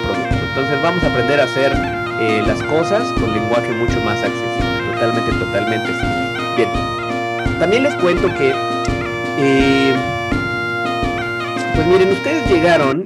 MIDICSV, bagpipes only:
0, 0, Header, 1, 2, 480
1, 0, Start_track
1, 0, Key_signature, -2, "major"
1, 0, Tempo, 714286
1, 212, Time_signature, 2, 2, 24, 8
1, 8687, End_track
2, 0, Start_track
2, 0, Title_t, "Bagpipes"
2, 0, Program_c, 0, 109
2, 0, Note_on_c, 0, 46, 89
2, 0, Note_on_c, 0, 58, 89
2, 0, Note_on_c, 0, 65, 89
2, 0, Note_on_c, 0, 70, 81
2, 97, Note_off_c, 0, 70, 0
2, 97, Note_on_c, 0, 74, 94
2, 169, Note_off_c, 0, 74, 0
2, 169, Note_on_c, 0, 72, 62
2, 222, Note_off_c, 0, 72, 0
2, 222, Note_on_c, 0, 70, 77
2, 1158, Note_off_c, 0, 70, 0
2, 1158, Note_on_c, 0, 79, 95
2, 1185, Note_off_c, 0, 79, 0
2, 1185, Note_on_c, 0, 77, 95
2, 1235, Note_off_c, 0, 77, 0
2, 1235, Note_on_c, 0, 81, 64
2, 1263, Note_off_c, 0, 81, 0
2, 1263, Note_on_c, 0, 79, 64
2, 1301, Note_off_c, 0, 79, 0
2, 1301, Note_on_c, 0, 77, 95
2, 1387, Note_off_c, 0, 77, 0
2, 1387, Note_on_c, 0, 75, 65
2, 1414, Note_off_c, 0, 75, 0
2, 1414, Note_on_c, 0, 77, 100
2, 1537, Note_off_c, 0, 77, 0
2, 1537, Note_on_c, 0, 75, 90
2, 1596, Note_off_c, 0, 75, 0
2, 1596, Note_on_c, 0, 77, 70
2, 1621, Note_off_c, 0, 77, 0
2, 1621, Note_on_c, 0, 75, 70
2, 1655, Note_off_c, 0, 75, 0
2, 1655, Note_on_c, 0, 74, 89
2, 1751, Note_off_c, 0, 74, 0
2, 1751, Note_on_c, 0, 79, 87
2, 1775, Note_off_c, 0, 79, 0
2, 1775, Note_on_c, 0, 77, 87
2, 1846, Note_off_c, 0, 77, 0
2, 1846, Note_on_c, 0, 77, 64
2, 1898, Note_off_c, 0, 77, 0
2, 1898, Note_on_c, 0, 75, 90
2, 2135, Note_off_c, 0, 75, 0
2, 2135, Note_on_c, 0, 74, 91
2, 2201, Note_off_c, 0, 74, 0
2, 2201, Note_on_c, 0, 75, 66
2, 2262, Note_off_c, 0, 75, 0
2, 2262, Note_on_c, 0, 74, 90
2, 2501, Note_off_c, 0, 74, 0
2, 2501, Note_on_c, 0, 72, 83
2, 2618, Note_off_c, 0, 72, 0
2, 2618, Note_on_c, 0, 70, 94
2, 2866, Note_off_c, 0, 70, 0
2, 2866, Note_on_c, 0, 74, 97
2, 3101, Note_off_c, 0, 74, 0
2, 3101, Note_on_c, 0, 70, 94
2, 3221, Note_off_c, 0, 70, 0
2, 3221, Note_on_c, 0, 72, 86
2, 3316, Note_off_c, 0, 72, 0
2, 3316, Note_on_c, 0, 77, 102
2, 3339, Note_off_c, 0, 77, 0
2, 3339, Note_on_c, 0, 75, 102
2, 3574, Note_off_c, 0, 75, 0
2, 3574, Note_on_c, 0, 77, 110
2, 3813, Note_off_c, 0, 77, 0
2, 3813, Note_on_c, 0, 79, 111
2, 3932, Note_off_c, 0, 79, 0
2, 3932, Note_on_c, 0, 77, 109
2, 4030, Note_off_c, 0, 77, 0
2, 4030, Note_on_c, 0, 79, 102
2, 4053, Note_off_c, 0, 79, 0
2, 4053, Note_on_c, 0, 77, 102
2, 4270, Note_off_c, 0, 77, 0
2, 4270, Note_on_c, 0, 79, 96
2, 4293, Note_off_c, 0, 79, 0
2, 4293, Note_on_c, 0, 75, 96
2, 4413, Note_off_c, 0, 75, 0
2, 4413, Note_on_c, 0, 74, 93
2, 4534, Note_off_c, 0, 74, 0
2, 4534, Note_on_c, 0, 75, 98
2, 4695, Note_off_c, 0, 75, 0
2, 4695, Note_on_c, 0, 77, 69
2, 4724, Note_off_c, 0, 77, 0
2, 4724, Note_on_c, 0, 75, 69
2, 4769, Note_off_c, 0, 75, 0
2, 4769, Note_on_c, 0, 74, 97
2, 4966, Note_off_c, 0, 74, 0
2, 4966, Note_on_c, 0, 79, 77
2, 5011, Note_off_c, 0, 79, 0
2, 5011, Note_on_c, 0, 77, 99
2, 5312, Note_off_c, 0, 77, 0
2, 5312, Note_on_c, 0, 79, 68
2, 5342, Note_off_c, 0, 79, 0
2, 5342, Note_on_c, 0, 77, 68
2, 5370, Note_off_c, 0, 77, 0
2, 5370, Note_on_c, 0, 75, 91
2, 5466, Note_off_c, 0, 75, 0
2, 5466, Note_on_c, 0, 77, 89
2, 5492, Note_off_c, 0, 77, 0
2, 5492, Note_on_c, 0, 74, 89
2, 5560, Note_off_c, 0, 74, 0
2, 5560, Note_on_c, 0, 81, 71
2, 5583, Note_off_c, 0, 81, 0
2, 5583, Note_on_c, 0, 79, 71
2, 5614, Note_off_c, 0, 79, 0
2, 5614, Note_on_c, 0, 77, 92
2, 5708, Note_off_c, 0, 77, 0
2, 5708, Note_on_c, 0, 79, 98
2, 5737, Note_off_c, 0, 79, 0
2, 5737, Note_on_c, 0, 75, 98
2, 5944, Note_off_c, 0, 75, 0
2, 5944, Note_on_c, 0, 77, 91
2, 5966, Note_off_c, 0, 77, 0
2, 5966, Note_on_c, 0, 74, 91
2, 6057, Note_off_c, 0, 74, 0
2, 6057, Note_on_c, 0, 77, 87
2, 6087, Note_off_c, 0, 77, 0
2, 6087, Note_on_c, 0, 74, 87
2, 6331, Note_off_c, 0, 74, 0
2, 6331, Note_on_c, 0, 72, 89
2, 6452, Note_off_c, 0, 72, 0
2, 6452, Note_on_c, 0, 70, 94
2, 6688, Note_off_c, 0, 70, 0
2, 6688, Note_on_c, 0, 74, 98
2, 6933, Note_off_c, 0, 74, 0
2, 6933, Note_on_c, 0, 77, 96
2, 7295, Note_off_c, 0, 77, 0
2, 7295, Note_on_c, 0, 75, 86
2, 7421, Note_off_c, 0, 75, 0
2, 7421, Note_on_c, 0, 74, 93
2, 7514, Note_off_c, 0, 74, 0
2, 7514, Note_on_c, 0, 79, 96
2, 7538, Note_off_c, 0, 79, 0
2, 7538, Note_on_c, 0, 77, 96
2, 7663, Note_off_c, 0, 77, 0
2, 7663, Note_on_c, 0, 75, 95
2, 7691, Note_off_c, 0, 75, 0
2, 7691, Note_on_c, 0, 74, 78
2, 7714, Note_off_c, 0, 74, 0
2, 7714, Note_on_c, 0, 75, 83
2, 7776, Note_off_c, 0, 75, 0
2, 7776, Note_on_c, 0, 72, 85
2, 7896, Note_off_c, 0, 72, 0
2, 7896, Note_on_c, 0, 70, 73
2, 8687, Note_off_c, 0, 46, 0
2, 8687, Note_off_c, 0, 58, 0
2, 8687, Note_off_c, 0, 65, 0
2, 8687, Note_off_c, 0, 70, 0
2, 8687, End_track
0, 0, End_of_file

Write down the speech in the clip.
producto. Entonces vamos a aprender a hacer eh, las cosas con lenguaje mucho más accesible. Totalmente, totalmente sí. Bien. También les cuento que, eh, pues miren, ustedes llegaron